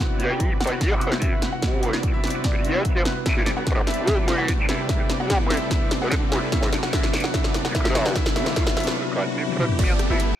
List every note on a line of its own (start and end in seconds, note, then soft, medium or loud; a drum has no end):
0.00 0.28 C2 medium
0.00 0.98 C3 medium
0.00 3.23 C3 medium
0.00 3.23 G3 medium
0.00 0.98 B3 medium
0.00 0.28 C4 medium
0.00 0.99 D4 medium
0.00 6.48 D4 medium
0.00 0.28 E4 medium
0.00 6.49 E4 medium
0.00 0.99 E4 medium
0.00 0.17 F#4 medium
0.00 0.28 F#4 medium
0.00 3.23 F#4 medium
0.00 1.00 F#4 medium
0.00 0.28 B4 medium
0.00 6.48 B4 medium
0.00 0.28 D5 medium
0.00 0.17 F#5 medium
0.00 riser medium
0.20 closed hi-hat medium
0.30 0.59 C2 medium
0.30 0.58 C4 medium
0.30 0.58 E4 medium
0.30 0.58 F#4 medium
0.30 0.48 G4 medium
0.30 0.58 B4 medium
0.30 0.58 D5 medium
0.30 0.48 G5 medium
0.40 kick medium
0.40 closed hi-hat medium
0.60 0.89 C4 medium
0.60 0.89 E4 medium
0.60 0.78 F#4 medium
0.60 0.89 F#4 medium
0.60 0.89 B4 medium
0.60 0.89 D5 loud
0.60 0.78 F#5 medium
0.60 snare medium
0.60 closed hi-hat soft
0.64 closed hi-hat medium
0.67 closed hi-hat medium
0.81 kick loud
0.81 snare medium
0.81 closed hi-hat medium
0.91 1.30 C2 medium
0.91 1.30 C4 medium
0.91 1.30 E4 medium
0.91 1.09 F#4 medium
0.91 1.30 F#4 medium
0.91 1.30 B4 medium
0.91 1.30 E5 loud
0.91 1.09 F#5 medium
0.99 1.59 C3 medium
0.99 1.60 B3 medium
0.99 1.60 D4 medium
0.99 1.61 E4 medium
0.99 closed hi-hat medium
1.03 1.61 F#4 medium
1.12 snare medium
1.22 1.40 E4 medium
1.22 1.40 E5 medium
1.22 kick medium
1.22 closed hi-hat medium
1.32 1.61 C2 medium
1.32 1.51 C4 medium
1.32 1.51 E4 medium
1.32 1.51 F#4 medium
1.32 1.51 B4 medium
1.32 1.51 F#5 medium
1.42 snare medium
1.42 closed hi-hat medium
1.52 1.70 F#4 medium
1.52 1.70 F#5 medium
1.61 2.61 C3 medium
1.61 2.62 B3 medium
1.61 1.91 C4 medium
1.61 2.62 D4 medium
1.61 1.91 E4 medium
1.61 2.63 E4 medium
1.61 1.91 F#4 medium
1.61 2.63 F#4 medium
1.61 1.91 B4 medium
1.61 1.91 D5 medium
1.61 kick medium
1.61 snare medium
1.61 closed hi-hat medium
1.83 closed hi-hat medium
1.93 2.22 C2 medium
1.93 2.21 C4 medium
1.93 2.21 E4 medium
1.93 2.21 F#4 medium
1.93 2.21 B4 medium
1.93 2.21 D5 medium
1.93 snare medium
2.03 kick medium
2.03 closed hi-hat medium
2.14 2.32 E4 medium
2.14 2.32 E5 medium
2.24 2.53 C2 medium
2.24 2.52 C4 medium
2.24 2.52 E4 medium
2.24 2.52 F#4 medium
2.24 2.52 B4 medium
2.24 2.52 D5 loud
2.24 snare medium
2.24 closed hi-hat soft
2.27 closed hi-hat medium
2.30 closed hi-hat medium
2.44 2.62 D4 medium
2.44 2.62 D5 medium
2.44 kick loud
2.44 snare medium
2.44 closed hi-hat medium
2.55 2.93 C2 medium
2.55 2.93 C4 medium
2.55 2.93 E4 medium
2.55 2.93 F#4 medium
2.55 2.93 B4 medium
2.55 2.93 E5 loud
2.63 3.22 C3 medium
2.63 3.23 B3 medium
2.63 3.23 D4 medium
2.63 3.24 E4 medium
2.63 3.24 F#4 medium
2.63 closed hi-hat medium
2.85 kick medium
2.85 closed hi-hat medium
2.95 3.24 C2 loud
2.95 3.14 C4 medium
2.95 3.14 E4 medium
2.95 3.14 F#4 medium
2.95 3.14 B4 medium
2.95 3.14 F#5 medium
3.05 3.17 B3 medium
3.05 3.17 B4 medium
3.05 snare medium
3.05 closed hi-hat medium
3.24 4.04 C3 medium
3.24 6.49 C3 medium
3.24 4.05 G3 medium
3.24 8.93 A3 medium
3.24 4.06 B3 medium
3.24 3.54 C4 medium
3.24 4.06 D4 medium
3.24 3.44 E4 medium
3.24 4.07 E4 medium
3.24 3.54 G4 medium
3.24 6.49 G4 medium
3.24 3.54 A4 medium
3.24 3.54 B4 medium
3.24 3.54 D5 medium
3.24 3.44 E5 medium
3.24 kick loud
3.24 snare medium
3.24 closed hi-hat medium
3.46 snare medium
3.46 closed hi-hat medium
3.57 3.85 C2 medium
3.57 3.85 C4 medium
3.57 3.75 F#4 medium
3.57 3.85 G4 medium
3.57 3.85 A4 medium
3.57 3.85 B4 medium
3.57 3.85 D5 medium
3.57 3.75 F#5 medium
3.67 kick medium
3.67 snare medium
3.67 closed hi-hat medium
3.87 4.06 C4 medium
3.87 4.05 E4 medium
3.87 4.06 G4 medium
3.87 4.06 A4 medium
3.87 4.06 B4 medium
3.87 4.06 D5 medium
3.87 4.05 E5 medium
3.87 snare medium
3.87 closed hi-hat soft
3.90 closed hi-hat medium
3.94 closed hi-hat medium
4.05 4.86 C3 medium
4.05 4.87 G3 medium
4.05 4.87 B3 medium
4.05 4.88 D4 medium
4.05 4.25 E4 medium
4.05 4.25 E5 medium
4.05 kick loud
4.05 snare medium
4.05 closed hi-hat medium
4.09 4.88 E4 medium
4.28 snare medium
4.28 closed hi-hat medium
4.38 4.67 C2 medium
4.38 4.66 C4 medium
4.38 4.56 F#4 medium
4.38 4.66 G4 medium
4.38 4.66 A4 medium
4.38 4.66 B4 medium
4.38 4.66 D5 medium
4.38 4.56 F#5 medium
4.48 kick medium
4.48 snare medium
4.48 closed hi-hat medium
4.69 4.88 C4 medium
4.69 4.87 E4 medium
4.69 4.88 G4 medium
4.69 4.88 A4 medium
4.69 4.88 B4 medium
4.69 4.88 D5 loud
4.69 4.87 E5 medium
4.69 snare medium
4.69 closed hi-hat medium
4.87 5.67 C3 medium
4.87 5.68 G3 medium
4.87 5.69 B3 medium
4.87 5.70 D4 medium
4.87 5.07 E4 medium
4.87 5.07 E5 medium
4.87 kick medium
4.87 snare medium
4.87 closed hi-hat medium
4.91 5.70 E4 medium
5.10 snare medium
5.10 closed hi-hat medium
5.20 5.48 C2 medium
5.20 5.48 C4 medium
5.20 5.38 F#4 medium
5.20 5.48 G4 medium
5.20 5.48 A4 medium
5.20 5.48 B4 medium
5.20 5.48 D5 medium
5.20 5.38 F#5 medium
5.30 kick loud
5.30 snare medium
5.30 closed hi-hat medium
5.50 5.69 C4 medium
5.50 5.68 E4 medium
5.50 5.69 G4 medium
5.50 5.69 A4 medium
5.50 5.69 B4 medium
5.50 5.69 D5 loud
5.50 5.68 E5 medium
5.50 snare medium
5.50 closed hi-hat soft
5.54 closed hi-hat medium
5.57 closed hi-hat medium
5.68 6.49 C3 medium
5.68 6.50 G3 medium
5.68 6.51 B3 medium
5.68 5.99 C4 medium
5.68 6.51 D4 medium
5.68 5.89 E4 medium
5.68 6.52 E4 medium
5.68 5.99 G4 medium
5.68 5.99 A4 medium
5.68 5.99 B4 medium
5.68 5.99 D5 medium
5.68 5.89 E5 loud
5.68 kick loud
5.68 snare medium
5.68 closed hi-hat medium
5.91 snare medium
5.91 closed hi-hat medium
6.01 6.30 C2 medium
6.01 6.30 C4 medium
6.01 6.19 F#4 medium
6.01 6.30 G4 medium
6.01 6.30 A4 medium
6.01 6.30 B4 medium
6.01 6.30 D5 medium
6.01 6.20 F#5 medium
6.12 kick medium
6.12 snare medium
6.12 closed hi-hat medium
6.32 6.51 C4 medium
6.32 6.50 E4 medium
6.32 6.51 G4 medium
6.32 6.51 A4 medium
6.32 6.51 B4 medium
6.32 6.51 D5 loud
6.32 6.50 E5 medium
6.32 snare medium
6.32 closed hi-hat medium
6.50 6.90 C3 medium
6.50 8.95 D3 medium
6.50 6.91 F#3 medium
6.50 6.92 B3 medium
6.50 6.81 C4 medium
6.50 6.92 D4 medium
6.50 6.70 E4 medium
6.50 8.95 E4 medium
6.50 6.81 F#4 medium
6.50 8.95 F#4 medium
6.50 6.81 A4 medium
6.50 6.81 B4 medium
6.50 6.81 D5 medium
6.50 6.70 E5 medium
6.50 kick loud
6.50 snare medium
6.50 closed hi-hat medium
6.54 6.93 E4 medium
6.63 snare medium
6.73 snare medium
6.73 closed hi-hat medium
6.83 6.92 C4 medium
6.83 6.91 F#4 medium
6.83 6.92 F#4 medium
6.83 6.92 A4 medium
6.83 6.92 B4 medium
6.83 6.92 D5 medium
6.83 6.91 F#5 medium
6.83 snare medium
6.91 7.31 C3 medium
6.91 7.32 F#3 medium
6.91 7.32 B3 medium
6.91 7.22 C4 medium
6.91 7.33 D4 medium
6.91 7.11 E4 medium
6.91 7.22 F#4 medium
6.91 7.22 A4 medium
6.91 7.11 E5 loud
6.91 kick loud
6.91 snare loud
6.91 closed hi-hat medium
6.95 7.33 E4 medium
7.03 snare medium
7.13 snare medium
7.13 closed hi-hat soft
7.17 closed hi-hat medium
7.20 7.32 C4 medium
7.20 7.32 F#4 medium
7.20 7.32 A4 medium
7.20 7.32 B4 medium
7.20 7.32 D5 medium
7.20 7.32 F#5 medium
7.20 snare medium
7.20 closed hi-hat medium
7.32 7.72 C3 medium
7.32 7.73 F#3 medium
7.32 7.73 B3 medium
7.32 7.62 C4 medium
7.32 7.74 D4 medium
7.32 7.52 E4 medium
7.32 7.74 E4 medium
7.32 7.62 F#4 medium
7.32 7.62 A4 medium
7.32 7.52 E5 loud
7.32 kick loud
7.32 snare medium
7.32 closed hi-hat medium
7.44 snare medium
7.54 snare loud
7.54 closed hi-hat medium
7.65 7.73 C4 medium
7.65 7.73 F#4 medium
7.65 7.73 A4 medium
7.65 7.73 B4 medium
7.65 7.73 D5 medium
7.65 7.73 F#5 medium
7.65 snare medium
7.73 8.12 C3 medium
7.73 8.13 F#3 medium
7.73 8.14 B3 medium
7.73 8.03 C4 medium
7.73 8.15 D4 medium
7.73 7.93 E4 medium
7.73 8.15 E4 loud
7.73 8.03 F#4 medium
7.73 8.03 A4 medium
7.73 8.03 B4 medium
7.73 8.03 D5 loud
7.73 7.93 E5 loud
7.73 kick medium
7.73 snare loud
7.73 closed hi-hat medium
7.85 snare medium
7.95 snare loud
7.95 closed hi-hat medium
8.05 8.14 C4 medium
8.05 8.14 F#4 medium
8.05 8.14 A4 medium
8.05 8.14 B4 medium
8.05 8.14 D5 medium
8.05 8.14 F#5 medium
8.05 snare medium
8.13 8.33 C3 medium
8.13 8.34 F#3 medium
8.13 8.34 B3 medium
8.13 8.35 C4 medium
8.13 8.35 D4 medium
8.13 8.34 E4 medium
8.13 8.34 F#4 medium
8.13 8.35 A4 medium
8.13 8.34 E5 loud
8.13 kick loud
8.13 snare loud
8.13 closed hi-hat medium
8.18 8.35 E4 medium
8.26 snare medium
8.34 8.53 C3 medium
8.34 8.54 F#3 medium
8.34 8.55 B3 medium
8.34 8.55 C4 medium
8.34 8.55 D4 medium
8.34 8.54 E4 medium
8.34 8.56 E4 loud
8.34 8.55 F#4 medium
8.34 8.55 A4 medium
8.34 8.55 B4 medium
8.34 8.55 D5 loud
8.34 8.54 E5 loud
8.34 snare loud
8.34 closed hi-hat medium
8.46 snare medium
8.54 8.74 C3 medium
8.54 8.75 F#3 medium
8.54 8.75 B3 medium
8.54 8.75 C4 medium
8.54 8.76 D4 medium
8.54 8.74 E4 medium
8.54 8.75 F#4 medium
8.54 8.75 A4 medium
8.54 8.75 B4 medium
8.54 8.75 D5 loud
8.54 8.74 E5 loud
8.54 kick loud
8.54 snare loud
8.54 closed hi-hat medium
8.58 8.76 E4 loud
8.67 snare medium
8.75 8.94 C3 medium
8.75 8.95 F#3 medium
8.75 8.96 B3 medium
8.75 8.96 C4 medium
8.75 8.96 D4 medium
8.75 8.95 E4 medium
8.75 8.96 F#4 medium
8.75 8.96 A4 medium
8.75 8.96 B4 medium
8.75 8.96 D5 loud
8.75 8.95 E5 loud
8.75 snare loud
8.75 closed hi-hat soft
8.79 8.97 E4 loud
8.79 closed hi-hat medium
8.84 snare medium
8.84 closed hi-hat medium
8.95 9.14 C3 medium
8.95 9.16 F#3 medium
8.95 9.16 B3 medium
8.95 9.16 D4 medium
8.99 9.17 E4 medium
9.15 9.35 C3 medium
9.15 9.36 F#3 medium
9.15 9.36 B3 medium
9.15 9.37 D4 medium
9.20 9.37 E4 loud
9.36 9.55 C3 medium
9.36 9.56 F#3 medium
9.36 9.57 B3 medium
9.36 9.57 D4 medium
9.36 9.58 E4 loud
9.48 high tom medium
9.57 9.76 C3 medium
9.57 9.77 F#3 medium
9.57 9.77 B3 medium
9.57 9.78 D4 medium
9.57 9.78 E4 loud
9.57 mid tom medium
9.69 mid tom medium
9.79 10.08 G1 medium
9.79 10.07 B3 medium
9.79 9.97 D4 medium
9.79 10.07 E4 medium
9.79 10.07 G4 medium
9.79 10.07 A4 medium
9.79 9.97 D5 loud
9.79 10.07 D5 loud
9.79 kick loud
9.79 closed hi-hat medium
9.79 crash loud
9.79 downlifter medium
9.99 cross-stick medium
9.99 closed hi-hat medium
10.10 10.35 G1 medium
10.10 10.35 B3 medium
10.10 10.35 E4 medium
10.10 10.28 E4 medium
10.10 10.35 G4 medium
10.10 10.35 A4 medium
10.10 10.35 B4 medium
10.10 10.28 E5 medium
10.20 closed hi-hat medium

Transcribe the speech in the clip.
И они поехали по этим предприятиям через правкомы, через мискомы. Ренгольд Морицевич играл музыку, музыкальные фрагменты.